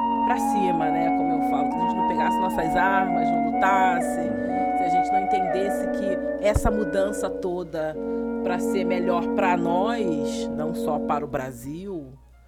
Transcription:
Already playing: F#2 A#3 C#4 A#5
0.34 G#5
0.80 C#4 F#5
1.26 B3
1.70 A#3 D#4 A#5
2.16 A#5
2.54 G#5
2.60 A#3 C#4 F#5
3.06 F5
3.51 F#2 B3 D4 F#5
4.01 D5
4.49 C#4 F#5
5.00 D4
5.51 B3 D5
6.06 C#4
6.65 D4 B4
7.92 F#2 A#3 C#4 A#4

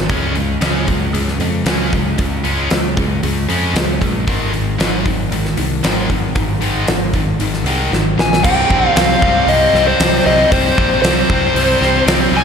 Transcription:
0.09 C#2 C#3 G#3 C#4, kick, open hi-hat
0.35 C#3 G#3, open hi-hat
0.61 C#2 C#3 G#3 C#4, snare, open hi-hat
0.88 C#3 G#3, kick, open hi-hat
1.13 C#2 C#3 G#3, open hi-hat
1.28 snare
1.39 F2 C#3 G#3, open hi-hat
1.65 C#2 C#3 G#3 C#4, snare, open hi-hat
1.93 C#2 C#3 G#3, kick, open hi-hat
2.18 C#2 C#3 G#3, kick, open hi-hat
2.44 C#3 G#3 C#4, open hi-hat
2.70 C#2 C#3 G#3, snare, open hi-hat
2.97 C#3 G#3, kick, open hi-hat
3.23 C#2 C#3 G#3, open hi-hat
3.48 F2 C#3 G#3 C#4, open hi-hat
3.73 C#2 C#3 G#3, snare, open hi-hat
4.01 A#1 C#3 G#3, kick, open hi-hat
4.27 G#1 G#2 D#3 G#3, kick, open hi-hat
4.52 G#2 D#3, open hi-hat
4.78 G#1 G#2 D#3 G#3, snare, open hi-hat
5.06 G#2 D#3, kick, open hi-hat
5.31 G#1 G#2 D#3, open hi-hat
5.45 snare
5.57 C2 G#2 D#3, open hi-hat
5.83 G#1 G#2 D#3 G#3, snare, open hi-hat
6.09 G#1 G#2 D#3, kick, open hi-hat
6.35 G#1 G#2 D#3, kick, open hi-hat
6.61 G#2 D#3 G#3, open hi-hat
6.88 G#1 G#2 D#3, snare, open hi-hat
7.13 G#2 D#3, kick, open hi-hat
7.39 G#1 G#2 D#3, open hi-hat
7.54 snare
7.64 C2 G#2 D#3 G#3, open hi-hat
7.91 G#1 G#2 D#3, snare
8.17 A#1 G#2 D#3 G#5, snare
8.33 snare
8.43 C2 C3 G3 C4 G5, kick, crash
8.70 A#1 C3 G3 C4, kick
8.86 F5
8.96 C2 C3 G3 C4 F5, snare, open hi-hat
9.22 C2 C3 G3 C4, kick
9.46 C2 C3 G3 C4 D#5, open hi-hat
9.73 C2 C3 G3 C4, snare
9.87 C5
10.00 C2 C3 G3 C4, snare, open hi-hat
10.25 C2 C3 G3 C4 D#5
10.51 C2 C3 G3 C4 C5, kick, open hi-hat
10.77 A#1 C3 G3 C4, kick
11.02 C2 C3 G3 C4 C5, snare, open hi-hat
11.29 C2 C3 G3 C4, kick
11.54 C2 C3 G3 C4, open hi-hat
11.81 C2 C3 G3 C4, snare
12.06 C2 C3 G3 C4, snare, open hi-hat
12.32 C2 C3 G3 C4
12.37 G#5

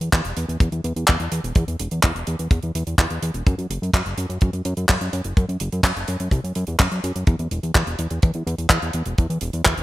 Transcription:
0.01 E2, closed hi-hat
0.13 E2, kick, clap, closed hi-hat
0.25 E1, closed hi-hat
0.37 E2, closed hi-hat
0.48 E2, closed hi-hat
0.60 E2, kick, closed hi-hat
0.72 E2, closed hi-hat
0.84 E2, closed hi-hat
0.96 E2, closed hi-hat
1.08 E2, kick, clap, closed hi-hat
1.20 E2, closed hi-hat
1.32 E2, closed hi-hat
1.44 E1, closed hi-hat
1.55 E2, kick, closed hi-hat
1.68 E2, closed hi-hat
1.79 E1, closed hi-hat
1.91 E2, closed hi-hat
2.03 E2, kick, clap, closed hi-hat
2.15 E1, closed hi-hat
2.27 E2, closed hi-hat
2.39 E2, closed hi-hat
2.51 E2, kick, closed hi-hat
2.62 E2, closed hi-hat
2.75 E2, closed hi-hat
2.87 E2, closed hi-hat
2.98 E2, kick, clap, closed hi-hat
3.10 E2, closed hi-hat
3.22 E2, closed hi-hat
3.34 E1, closed hi-hat
3.46 F#2, kick, closed hi-hat
3.58 F#2, closed hi-hat
3.70 F#1, closed hi-hat
3.82 F#2, closed hi-hat
3.93 F#2, kick, clap, closed hi-hat
4.06 F#1, closed hi-hat
4.18 F#2, closed hi-hat
4.30 F#2, closed hi-hat
4.41 F#2, kick, closed hi-hat
4.53 F#2, closed hi-hat
4.65 F#2, closed hi-hat
4.77 F#2, closed hi-hat
4.89 F#2, kick, clap, closed hi-hat
5.01 F#2, closed hi-hat
5.13 F#2, closed hi-hat
5.24 F#1, closed hi-hat
5.37 F#2, kick, closed hi-hat
5.49 F#2, closed hi-hat
5.60 F#1, closed hi-hat
5.72 F#2, closed hi-hat
5.83 F#2, kick, clap, closed hi-hat
5.96 F#1, closed hi-hat
6.08 F#2, closed hi-hat
6.20 F#2, closed hi-hat
6.31 C2, kick, closed hi-hat
6.44 F#2, closed hi-hat
6.55 F#2, closed hi-hat
6.67 E2, closed hi-hat
6.80 F#2, kick, clap, closed hi-hat
6.92 F#2, closed hi-hat
7.04 F#2, closed hi-hat
7.16 F#2, closed hi-hat
7.27 E2, kick, closed hi-hat
7.39 E2, closed hi-hat
7.51 E1, closed hi-hat
7.63 E2, closed hi-hat
7.75 E2, kick, clap, closed hi-hat
7.87 E1, closed hi-hat
7.99 E2, closed hi-hat
8.10 E2, closed hi-hat
8.22 E2, kick, closed hi-hat
8.34 E2, closed hi-hat
8.47 E2, closed hi-hat
8.58 E2, closed hi-hat
8.70 E2, kick, clap, closed hi-hat
8.82 E2, closed hi-hat
8.93 E2, closed hi-hat
9.06 E1, closed hi-hat
9.18 E2, kick, closed hi-hat
9.30 E2, closed hi-hat
9.41 E1, closed hi-hat
9.53 E2, closed hi-hat
9.65 E2, kick, clap, closed hi-hat
9.77 E1, closed hi-hat

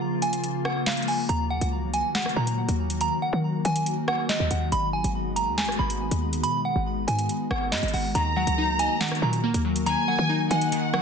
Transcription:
Already playing: C#3 F3 A#3 F4
0.22 G#5, closed hi-hat
0.33 closed hi-hat
0.44 closed hi-hat
0.65 F#5, cross-stick
0.86 F5, snare, clap, closed hi-hat
0.92 closed hi-hat
0.97 closed hi-hat
1.02 closed hi-hat
1.08 G#5, open hi-hat
1.29 D#2 D#3 F#3 F#4 A#5, closed hi-hat
1.50 F#5
1.61 C#2, closed hi-hat
1.94 G#5, closed hi-hat
2.15 F#5, snare, clap, closed hi-hat
2.22 cross-stick, closed hi-hat
2.29 closed hi-hat
2.36 A#2 A#5
2.47 closed hi-hat
2.69 D#2, closed hi-hat
2.90 closed hi-hat
3.01 A#5, closed hi-hat
3.22 F#5
3.33 D#3
3.65 D#3 G#5, closed hi-hat
3.76 closed hi-hat
3.86 closed hi-hat
4.08 F#5, cross-stick
4.29 D#5, snare, clap, closed hi-hat
4.40 D#2
4.51 D#2 F#5, closed hi-hat
4.72 G#1 G#3 B3 B5, closed hi-hat
4.93 G#5
5.04 G#1, closed hi-hat
5.36 A#5, closed hi-hat
5.47 D#2
5.58 G#5, snare, clap, closed hi-hat
5.63 G#1, closed hi-hat
5.69 cross-stick, closed hi-hat
5.79 G#1 B5
5.90 closed hi-hat
6.11 D#2, closed hi-hat
6.33 closed hi-hat
6.43 B2 B5, closed hi-hat
6.65 F#5
6.76 G#1
7.08 G#2 G#5, closed hi-hat
7.19 closed hi-hat
7.29 closed hi-hat
7.51 G#1 F#5, cross-stick
7.72 G#2 D#5, snare, clap, closed hi-hat
7.78 closed hi-hat
7.83 G#1, closed hi-hat
7.88 closed hi-hat
7.94 G#1 F#5, open hi-hat
8.15 D#2 D#3 A#3 F#4 A#4 A#5, closed hi-hat
8.36 F#3 F#5
8.47 C#2, closed hi-hat
8.58 D#4
8.79 D#5 G#5, closed hi-hat
9.01 D#3 F#5, snare, clap, closed hi-hat
9.08 cross-stick, closed hi-hat
9.15 closed hi-hat
9.22 A#2 F#3 A#5
9.33 closed hi-hat
9.43 A#3
9.54 D#2, closed hi-hat
9.65 F#3
9.76 closed hi-hat
9.86 D#3 G#5 A#5, closed hi-hat
10.08 F#3 F#5
10.19 D#3
10.29 D#4
10.51 D#3 D#5 F#5 G#5, closed hi-hat
10.61 closed hi-hat
10.72 D#3, closed hi-hat
10.94 F#3 F#5, cross-stick

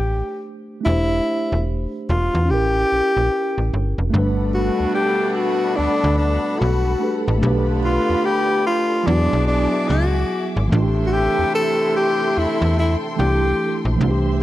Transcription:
Already playing: A1 A3 D4 G4 C5
0.81 A3 D4
0.85 E1 E4 G4 C5
1.52 E1
2.09 E1 F4
2.35 E2
2.45 C#4 E4
2.50 A1 G4 A#4
2.92 A#1
3.17 A#1
3.58 A1
3.74 G1
3.98 F1
4.10 G1 B2 A3 D4 A4 F#5 B5
4.16 G3 B4
4.54 F#4
4.80 D2
4.95 G4
5.32 F#4 G4
5.76 D2 D4
6.04 D2
6.18 D4
6.59 B1 F#4
6.99 A3 D4 G4
7.04 B4
7.28 A1
7.38 D3 A3 B3 D4 F4 B5
7.42 B1 G4 D5
7.47 B4
7.84 F4
8.10 E2
8.25 G4
8.66 F4
9.03 B2 F#3 G#3 B3 D4 G#4 E5 D6
9.07 E2 E4
9.12 F#4
9.18 G#4
9.33 B1
9.48 D4
9.89 C#2 F#4
10.56 G#1
10.68 C3 E3 A3 E4 A4 G5 C6
10.72 A1 D4 F4
10.82 G4
11.07 F#4
11.13 G4
11.39 E2
11.55 A4
11.97 G4
12.37 E2 E4
12.62 E2
12.79 E4
13.16 C2 E3 A3 D4 G4
13.20 E4
13.85 A#1
13.95 E3 A3 C4 E5
14.00 C2 E3 D4 G4 C5 C6
14.04 F4
14.11 G4

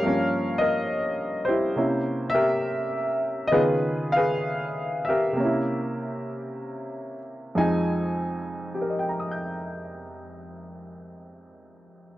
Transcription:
Already playing: G4 A#4 C#5 F5
0.02 G2 F3 A#3
0.07 C#4
0.58 A#4 D#5
1.45 G4 C5
1.49 E4
1.76 C3 A#3 C#4 E4
2.30 E5
2.35 G4 A#4
3.48 D#5
3.52 C#3 D#3 B3 F4 G#4 B4
4.12 F5
4.16 G#4 B4
5.05 G4 E5
5.10 A#4
5.33 C3 A#3
5.40 C#4
5.44 E4
7.55 F2 F3 G#3 D#4 G#5
8.74 G4
8.82 A#4
8.90 D#5
8.99 G5
9.09 A#5
9.20 D#6
9.31 G6

